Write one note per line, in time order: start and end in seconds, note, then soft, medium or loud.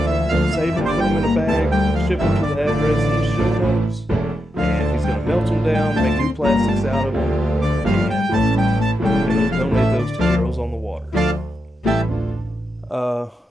0.00 0.28 D2 loud
0.00 0.29 D2 medium
0.00 0.28 D3 medium
0.00 0.28 F3 medium
0.00 0.28 A#3 medium
0.00 0.29 A#3 medium
0.00 0.29 D4 medium
0.00 0.28 F4 medium
0.00 0.30 F4 medium
0.06 0.28 E3 medium
0.06 0.32 E5 medium
0.29 0.52 D2 medium
0.29 0.52 D3 medium
0.29 0.52 F3 medium
0.29 0.52 A#3 medium
0.29 0.52 D4 medium
0.29 0.52 F4 medium
0.29 0.55 F5 loud
0.53 0.78 F1 medium
0.53 0.75 E3 medium
0.53 0.76 E5 medium
0.62 0.68 E2 medium
0.68 0.74 F2 medium
0.72 0.79 F#2 medium
0.72 0.79 D3 medium
0.72 1.45 D3 medium
0.72 0.79 D5 medium
0.77 1.46 G1 medium
0.77 1.46 G1 loud
0.77 1.46 G2 medium
0.77 1.45 G3 medium
0.77 1.46 A#3 medium
0.77 1.46 D4 medium
0.77 1.46 G4 medium
0.77 1.47 G4 medium
0.83 0.87 C3 medium
0.83 0.91 C5 medium
0.88 1.00 D3 medium
0.88 1.00 D5 loud
1.00 1.23 G3 medium
1.00 1.23 G5 loud
1.23 1.35 A#3 medium
1.23 1.34 A#5 loud
1.46 2.17 D2 medium
1.46 2.16 D3 medium
1.46 2.16 G3 medium
1.46 1.57 A3 medium
1.46 2.17 A#3 medium
1.46 1.59 A5 loud
1.50 2.17 D2 loud
1.50 2.17 D4 medium
1.50 2.17 G4 medium
1.70 1.93 G3 medium
1.70 1.94 G5 loud
1.94 2.05 F3 medium
1.94 2.06 F5 medium
2.19 2.40 G1 loud
2.19 2.40 G1 medium
2.19 2.40 G2 medium
2.19 2.40 D3 medium
2.19 2.41 E3 medium
2.19 2.40 G3 medium
2.19 2.40 A#3 medium
2.19 2.40 D4 medium
2.19 2.40 G4 medium
2.19 2.41 E5 medium
2.43 2.67 G1 medium
2.43 2.54 D3 medium
2.43 2.54 D5 medium
2.51 2.56 F#1 medium
2.58 2.62 G1 medium
2.63 2.68 G#1 medium
2.63 3.56 D3 medium
2.63 3.33 F3 medium
2.63 3.57 D5 medium
2.67 3.34 A1 loud
2.67 3.35 A1 medium
2.67 3.35 A2 medium
2.67 3.34 A3 medium
2.67 3.35 A3 medium
2.67 3.35 D4 medium
2.67 3.35 F4 medium
2.67 3.36 A4 medium
3.38 3.58 A1 medium
3.38 3.58 A2 medium
3.38 3.58 F3 medium
3.38 3.58 A3 medium
3.38 3.58 D4 medium
3.38 3.58 F4 medium
3.38 3.58 A4 medium
3.62 3.81 A1 loud
3.62 3.81 A1 medium
3.62 3.82 A2 medium
3.62 3.81 E3 medium
3.62 3.81 A3 medium
3.62 3.82 A3 medium
3.62 3.82 C#4 medium
3.62 3.82 E4 medium
3.62 3.81 A4 medium
4.09 4.29 E1 medium
4.09 4.29 E2 medium
4.09 4.29 E3 medium
4.09 4.29 A3 medium
4.09 4.29 C#4 medium
4.09 4.30 C#4 medium
4.09 4.29 E4 medium
4.09 4.29 A4 medium
4.54 5.23 D2 medium
4.54 5.24 D2 medium
4.54 5.24 D3 medium
4.54 5.22 F3 medium
4.54 4.78 F3 medium
4.54 5.23 A3 medium
4.54 5.24 A3 medium
4.54 5.24 D4 medium
4.54 5.24 F4 medium
4.54 4.79 F5 medium
4.59 5.25 A4 medium
4.78 4.89 A3 medium
4.78 4.91 A5 medium
5.03 5.13 G3 medium
5.03 5.14 G5 medium
5.25 5.94 A1 medium
5.25 5.94 A2 medium
5.25 5.93 F3 medium
5.25 5.93 A3 medium
5.25 5.94 A3 medium
5.25 5.94 D4 medium
5.25 5.94 F4 medium
5.25 5.95 A4 medium
5.71 5.94 G3 medium
5.71 5.98 G5 medium
5.96 6.17 D2 medium
5.96 6.16 D3 medium
5.96 6.16 F3 medium
5.96 6.18 A3 medium
5.96 6.17 A3 medium
5.96 6.17 D4 medium
5.96 6.17 F4 medium
5.96 6.17 A4 medium
5.96 6.19 A5 medium
6.19 6.31 C4 medium
6.19 6.30 C6 medium
6.42 7.11 G1 medium
6.42 7.11 G1 loud
6.42 7.11 G2 medium
6.42 7.10 F3 medium
6.42 6.65 A#3 medium
6.42 7.11 A#3 medium
6.42 7.11 D4 medium
6.42 7.11 F4 medium
6.42 7.11 G4 medium
6.42 6.68 A#5 medium
6.46 7.12 G4 medium
6.67 6.78 A3 medium
6.67 6.79 A5 medium
6.89 7.00 A#3 medium
6.89 7.03 A#5 medium
7.12 7.81 D2 medium
7.12 7.82 D2 loud
7.12 7.81 D3 medium
7.12 7.80 F3 medium
7.12 7.81 A#3 medium
7.12 7.82 A#3 medium
7.12 7.82 D4 medium
7.12 7.82 F4 medium
7.12 7.82 G4 medium
7.60 7.83 D3 medium
7.60 7.83 D5 medium
7.84 8.04 G1 medium
7.84 8.05 G1 loud
7.84 8.05 G2 medium
7.84 8.06 F3 medium
7.84 8.05 F3 medium
7.84 8.04 A#3 medium
7.84 8.05 A#3 medium
7.84 8.05 D4 medium
7.84 8.05 F4 medium
7.84 8.05 G4 medium
7.84 8.05 G4 loud
7.84 8.07 F5 loud
8.10 8.31 G3 medium
8.10 8.34 G5 loud
8.29 8.99 A1 medium
8.29 8.99 A1 loud
8.29 8.99 A2 medium
8.29 8.98 E3 medium
8.29 8.99 A3 medium
8.29 8.54 A3 loud
8.29 8.99 C#4 medium
8.29 8.99 E4 medium
8.29 8.99 A4 medium
8.33 8.55 A5 loud
8.56 8.78 G3 medium
8.56 8.78 G5 medium
8.79 8.89 A3 medium
8.79 8.91 A5 loud
9.00 9.69 E1 medium
9.00 9.69 E1 loud
9.00 9.69 E2 medium
9.00 9.68 E3 medium
9.00 9.25 G3 medium
9.00 9.69 A3 medium
9.00 9.70 C#4 medium
9.00 9.70 E4 medium
9.00 9.70 A4 medium
9.05 9.26 G5 loud
9.27 9.48 A3 medium
9.27 9.50 A5 loud
9.50 9.61 F3 medium
9.50 9.62 F5 medium
9.71 9.92 A1 medium
9.71 9.92 A1 loud
9.71 9.92 A2 medium
9.71 9.92 E3 medium
9.71 9.94 E3 medium
9.71 9.92 A3 medium
9.71 9.92 C#4 medium
9.71 9.93 C#4 medium
9.71 9.93 E4 medium
9.71 9.92 A4 medium
9.71 9.93 A4 loud
9.77 9.97 E5 medium
9.97 10.17 D3 medium
9.97 10.19 D5 medium
10.18 10.37 D2 loud
10.18 10.35 D3 medium
10.18 10.34 F3 loud
10.18 10.35 F3 medium
10.18 10.34 A3 medium
10.18 10.36 D4 medium
10.18 10.36 F4 medium
10.18 10.35 A4 medium
10.18 10.35 D5 medium
10.18 10.35 F5 medium
10.18 10.35 A5 medium
11.13 11.32 D2 medium
11.13 11.30 D3 medium
11.13 11.29 F3 medium
11.13 11.30 A3 medium
11.13 11.30 D4 medium
11.13 11.30 F4 loud
11.13 11.30 A4 medium
11.13 11.31 D5 loud
11.13 11.30 F5 medium
11.13 11.31 A5 medium
11.84 12.03 A1 medium
11.84 12.01 E3 medium
11.84 12.01 G3 medium
11.84 11.99 A3 medium
11.84 12.01 A3 medium
11.84 12.01 E4 medium
11.84 12.01 G4 medium
11.84 12.01 A4 medium
11.84 12.01 E5 medium
11.84 12.01 G5 medium
11.84 12.01 A5 medium
12.09 12.28 D2 medium
12.09 12.28 A3 soft
12.09 12.29 D4 soft
12.09 12.29 D4 medium
12.09 12.29 F4 medium
12.09 12.29 F4 soft
12.09 12.29 A4 medium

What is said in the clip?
save them, put them in a bag, ship them to the address in the show notes. And he's going to melt them down, make new plastics out of them, and going to donate those to Heroes on the Water. Uh,